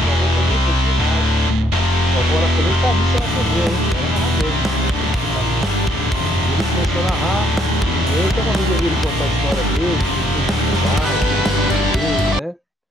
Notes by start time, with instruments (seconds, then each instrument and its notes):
0.01 picked electric bass E1, overdriven electric guitar E2 B2 E3
0.50 picked electric bass C2, overdriven electric guitar C3 G3 C4
0.99 picked electric bass D1, overdriven electric guitar D2 A2 D3
1.48 picked electric bass D1, overdriven electric guitar D2 A2
1.72 picked electric bass F1, overdriven electric guitar F2 C3 F3
2.21 picked electric bass E1, overdriven electric guitar E2 B2 E3
2.69 picked electric bass F1, overdriven electric guitar F2 C3 F3
3.18 picked electric bass D1, overdriven electric guitar D2 A2 D3, kick, open hi-hat
3.67 snare, open hi-hat
3.92 picked electric bass E1, overdriven electric guitar E2 B2 E3, kick
4.16 open hi-hat
4.40 picked electric bass C2, overdriven electric guitar C3 G3 C4, kick
4.65 snare, open hi-hat
4.89 picked electric bass D1, overdriven electric guitar D2 A2 D3, kick, snare
5.14 picked electric bass A#1, overdriven electric guitar A#2 F3 A#3, kick, open hi-hat
5.63 picked electric bass G1, overdriven electric guitar G2 D3 G3, snare, open hi-hat
5.86 picked electric bass D1, overdriven electric guitar D2 A2 D3, kick
6.12 picked electric bass F1, overdriven electric guitar F2 C3 F3, kick, open hi-hat
6.59 picked electric bass D1, overdriven electric guitar D2 A2 D3, snare, open hi-hat
6.83 picked electric bass F1, overdriven electric guitar F2 C3, distorted electric guitar F3, kick
6.87 overdriven electric guitar F3
7.09 picked electric bass D1, overdriven electric guitar D2 A2 D3, kick, open hi-hat
7.57 snare, open hi-hat
7.82 picked electric bass E1, overdriven electric guitar E2 B2 E3, kick
8.07 open hi-hat
8.30 picked electric bass C2, overdriven electric guitar C3 G3 C4, kick
8.55 snare, open hi-hat
8.79 picked electric bass D1, overdriven electric guitar D2 A2 D3, kick, snare
9.03 picked electric bass A#1, overdriven electric guitar A#2 F3 A#3, kick, open hi-hat
9.51 picked electric bass G1, overdriven electric guitar G2 D3 G3, snare, open hi-hat
9.76 picked electric bass D1, overdriven electric guitar D2 A2 D3, kick
10.01 picked electric bass F1, overdriven electric guitar F2 C3 F3, kick, open hi-hat
10.49 picked electric bass D1, overdriven electric guitar D2 A2 D3, snare, open hi-hat
10.73 picked electric bass F1, overdriven electric guitar F2 C3 F3, snare
10.85 snare
10.97 picked electric bass G1, overdriven electric guitar G2 D3 G3, lead electric guitar B4, kick, crash
11.22 picked electric bass G1, kick, crash
11.46 picked electric bass G1, snare, crash
11.70 picked electric bass G1, lead electric guitar D5, crash
11.94 picked electric bass G1, lead electric guitar E5, kick, crash
12.18 picked electric bass G1, crash
12.32 lead electric guitar D5